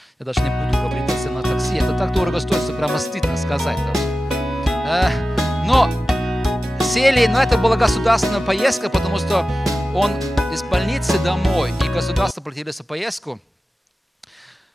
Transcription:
0.37 fingered electric bass B1, upright piano B2 B3 F#4 D#5, steel-string acoustic guitar D#4, clean electric guitar F#4, kick, closed hi-hat
0.73 upright piano B3 F#4 D#5, clean electric guitar G#4, kick, closed hi-hat
0.91 steel-string acoustic guitar C#4
1.08 upright piano B3 F#4 D#5, clean electric guitar F#4, snare, closed hi-hat
1.44 fingered electric bass B1, upright piano B3 F#4 D#5, steel-string acoustic guitar D#4, clean electric guitar F#4, closed hi-hat
1.63 snare
1.80 fingered electric bass B1, upright piano B3 F#4 D#5, kick, closed hi-hat
2.16 upright piano B3 F#4 D#5, steel-string acoustic guitar D#4, kick, closed hi-hat
2.52 upright piano B3 F#4 D#5, snare, closed hi-hat
2.87 steel-string acoustic guitar B3, upright piano B3 F#4 C#5, closed hi-hat
3.05 closed hi-hat
3.23 fingered electric bass E2, upright piano E3 B3 G#4 E5, steel-string acoustic guitar C#4, clean electric guitar B4, kick, closed hi-hat
3.59 upright piano B3 G#4 E5, clean electric guitar A#4, closed hi-hat
3.77 fingered electric bass C#2, steel-string acoustic guitar B3, closed hi-hat
3.94 upright piano B3 G#4 E5, clean electric guitar G#4, snare, closed hi-hat
4.30 upright piano B3 G#4 E5, steel-string acoustic guitar C#4, clean electric guitar B4, closed hi-hat
4.66 upright piano B3 G#4 E5, clean electric guitar G#4, kick, closed hi-hat
5.02 fingered electric bass B1, upright piano B3 G#4 E5, steel-string acoustic guitar D#4, kick, closed hi-hat
5.37 fingered electric bass D#2, upright piano B3 G#4 D#5, clean electric guitar G#4, snare, closed hi-hat
5.73 fingered electric bass A#1, upright piano B3 G#4 B4, steel-string acoustic guitar E4, kick, closed hi-hat
5.91 closed hi-hat
6.09 fingered electric bass B1, upright piano B2 B3 F#4 D#5, steel-string acoustic guitar D#4, clean electric guitar F#4, kick, closed hi-hat
6.44 upright piano B3 F#4 D#5, clean electric guitar G#4, kick, closed hi-hat
6.62 steel-string acoustic guitar C#4, closed hi-hat
6.80 upright piano B3 F#4 D#5, clean electric guitar F#4, snare, closed hi-hat
7.16 fingered electric bass B1, upright piano B3 F#4 D#5, steel-string acoustic guitar D#4, clean electric guitar F#4, closed hi-hat
7.34 snare
7.51 fingered electric bass B1, upright piano B3 F#4 A#4, kick, closed hi-hat
7.87 upright piano B3 F#4 G#4, steel-string acoustic guitar D#4, kick, closed hi-hat
8.22 upright piano B3 F#4 D#5, snare, closed hi-hat
8.58 upright piano B3 F#4 D#5, steel-string acoustic guitar B3, closed hi-hat
8.76 closed hi-hat
8.94 fingered electric bass E2, upright piano E3 B3 G#4 E5, steel-string acoustic guitar C#4, clean electric guitar B4, kick, closed hi-hat
9.30 upright piano B3 G#4 E5, clean electric guitar G#4, closed hi-hat
9.48 fingered electric bass C#2, steel-string acoustic guitar B3
9.65 upright piano B3 G#4 E5, snare, closed hi-hat
10.01 upright piano B3 G#4 E5, steel-string acoustic guitar C#4, closed hi-hat
10.20 snare
10.37 upright piano B3 G#4 B4, kick, closed hi-hat
10.73 fingered electric bass B1, upright piano B3 G#4 E5 B5, steel-string acoustic guitar D#4, kick, closed hi-hat
11.09 fingered electric bass D#2, upright piano B3 G#4 C#5 A#5, snare, closed hi-hat
11.27 upright piano G#5
11.44 fingered electric bass A#1, upright piano B3 G#4 E5 F#5, steel-string acoustic guitar E4, kick, open hi-hat
11.80 fingered electric bass B1, upright piano B2 B3 F#4 D#5, steel-string acoustic guitar D#4, clean electric guitar C#5, kick, closed hi-hat
12.16 upright piano B3 F#4 D#5, clean electric guitar B4, kick, closed hi-hat

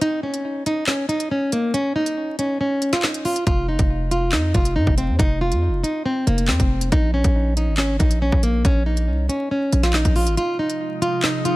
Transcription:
0.01 nylon-string guitar D#4, closed hi-hat
0.23 nylon-string guitar C#4
0.34 closed hi-hat
0.66 nylon-string guitar D#4, closed hi-hat
0.87 nylon-string guitar C#4, snare, clap
1.09 nylon-string guitar D#4, closed hi-hat
1.20 closed hi-hat
1.31 nylon-string guitar C#4
1.52 nylon-string guitar A#3, closed hi-hat
1.74 nylon-string guitar C#4, closed hi-hat
1.96 nylon-string guitar D#4
2.06 closed hi-hat
2.39 nylon-string guitar C#4, closed hi-hat
2.61 nylon-string guitar C#4
2.82 closed hi-hat
2.93 nylon-string guitar F4, snare, closed hi-hat
3.03 nylon-string guitar D#4, snare, clap
3.14 closed hi-hat
3.25 nylon-string guitar F4, open hi-hat
3.36 closed hi-hat
3.47 808-style bass F1, nylon-string guitar F4, kick, closed hi-hat
3.68 808-style bass F#1, nylon-string guitar D#4
3.79 808-style bass F1, kick, closed hi-hat
4.11 nylon-string guitar F4, closed hi-hat
4.32 808-style bass F2, nylon-string guitar D#4, snare, clap
4.54 808-style bass F1, nylon-string guitar F4, kick, closed hi-hat
4.65 closed hi-hat
4.76 808-style bass G#2, nylon-string guitar D#4
4.87 808-style bass F1, kick
4.98 nylon-string guitar C4, closed hi-hat
5.09 808-style bass F2
5.19 808-style bass F1, nylon-string guitar D#4, kick, closed hi-hat
5.41 nylon-string guitar F4
5.52 808-style bass F2, closed hi-hat
5.68 808-style bass F1
5.83 nylon-string guitar D#4, closed hi-hat
6.06 nylon-string guitar C4
6.27 808-style bass F1, nylon-string guitar A#3, closed hi-hat
6.38 closed hi-hat
6.48 808-style bass F2, nylon-string guitar C4, snare, clap
6.60 808-style bass F1, kick, closed hi-hat
6.81 closed hi-hat
6.92 808-style bass A#1, nylon-string guitar D#4, kick, closed hi-hat
7.14 nylon-string guitar C#4
7.24 808-style bass A#1, kick, closed hi-hat
7.57 nylon-string guitar D#4, closed hi-hat
7.68 808-style bass G#1
7.78 nylon-string guitar C#4, snare, clap
7.99 808-style bass A#1, nylon-string guitar D#4, kick, closed hi-hat
8.11 closed hi-hat
8.22 nylon-string guitar C#4
8.32 808-style bass A#1, kick
8.43 nylon-string guitar A#3, closed hi-hat
8.65 808-style bass A#1, nylon-string guitar C#4, kick, closed hi-hat
8.86 nylon-string guitar D#4
8.97 closed hi-hat
9.08 808-style bass C2
9.29 nylon-string guitar C#4, closed hi-hat
9.51 nylon-string guitar C#4
9.73 808-style bass A#1, closed hi-hat
9.83 nylon-string guitar F4, snare, closed hi-hat
9.93 nylon-string guitar D#4, snare, clap
10.05 808-style bass A#1, kick, closed hi-hat
10.16 nylon-string guitar F4, open hi-hat
10.27 808-style bass G#1, closed hi-hat
10.37 ambient pad C3 F3 G#3 D#4, nylon-string guitar F4, closed hi-hat
10.59 nylon-string guitar D#4
10.70 closed hi-hat
11.02 nylon-string guitar F4, closed hi-hat
11.23 nylon-string guitar D#4, snare, clap
11.45 nylon-string guitar F4, closed hi-hat

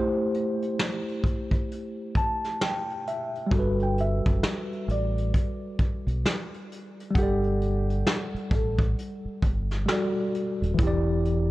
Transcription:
Already playing: tine electric piano A3 E4 G4 C5
0.34 closed hi-hat
0.62 closed hi-hat
0.79 snare, closed hi-hat
1.09 closed hi-hat
1.24 kick, closed hi-hat
1.51 kick, closed hi-hat
1.71 closed hi-hat
2.15 tine electric piano A5, kick, closed hi-hat
2.44 snare, closed hi-hat
2.61 tine electric piano G5, snare, closed hi-hat
2.90 closed hi-hat
3.07 tine electric piano E5, closed hi-hat
3.35 closed hi-hat
3.47 tine electric piano G3
3.51 fingered electric bass G1, tine electric piano F#4 A4, kick, closed hi-hat
3.59 tine electric piano B4
3.80 felt piano G5, closed hi-hat
3.98 felt piano E5, closed hi-hat
4.26 fingered electric bass F#1, kick, closed hi-hat
4.43 snare, closed hi-hat
4.73 closed hi-hat
4.88 fingered electric bass A1, felt piano D5, closed hi-hat
5.18 closed hi-hat
5.34 kick, closed hi-hat
5.79 kick, closed hi-hat
6.07 fingered electric bass B1, closed hi-hat
6.25 snare, closed hi-hat
6.54 closed hi-hat
6.72 closed hi-hat
7.00 closed hi-hat
7.11 tine electric piano G3
7.15 fingered electric bass G1, felt piano G4, tine electric piano F#5, kick, closed hi-hat
7.19 tine electric piano A4 D5
7.44 closed hi-hat
7.62 closed hi-hat
7.90 closed hi-hat
8.07 snare, closed hi-hat
8.34 muted fingered electric bass stroke, closed hi-hat
8.51 fingered electric bass A1, felt piano A4, kick, closed hi-hat
8.79 kick, closed hi-hat
8.98 closed hi-hat
9.25 muted fingered electric bass stroke
9.42 fingered electric bass G1, kick, closed hi-hat
9.71 snare, closed hi-hat
9.86 tine electric piano G3 F#4, snare, closed hi-hat
9.90 tine electric piano A4 D5
10.35 closed hi-hat
10.62 fingered electric bass D#1, closed hi-hat
10.74 tine electric piano E3
10.78 fingered electric bass E1, tine electric piano E4, kick, closed hi-hat
10.83 tine electric piano G4
10.87 tine electric piano D5
11.25 closed hi-hat

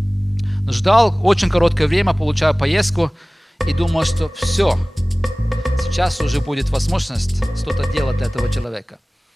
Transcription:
Already playing: fingered electric bass G1
1.42 fingered electric bass G1
3.61 fingered electric bass F1, cross-stick, shaker
3.88 shaker
4.02 fingered electric bass F1, cross-stick, shaker
4.16 shaker
4.42 fingered electric bass F1, cross-stick, shaker
4.57 shaker
4.70 shaker
4.97 fingered electric bass F1, shaker
5.11 shaker
5.24 cross-stick, shaker
5.38 fingered electric bass A1
5.52 cross-stick, shaker
5.65 fingered electric bass C2, cross-stick, shaker
5.79 fingered electric bass F1, cross-stick, shaker
6.06 shaker
6.20 fingered electric bass A1, cross-stick, shaker
6.34 shaker
6.60 fingered electric bass G1, shaker
6.75 shaker
6.88 shaker
7.15 fingered electric bass F1, shaker
7.29 shaker
7.42 fingered electric bass A1, cross-stick, shaker
7.70 fingered electric bass F1, cross-stick, shaker
7.83 cross-stick, shaker
7.97 fingered electric bass G1, cross-stick, shaker
8.24 shaker
8.38 fingered electric bass G1, cross-stick, shaker
8.52 shaker

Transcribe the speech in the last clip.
ждал очень короткое время, получаю поездку, и думаю, что все– сейчас уже будет возможность что-то делать этого человека.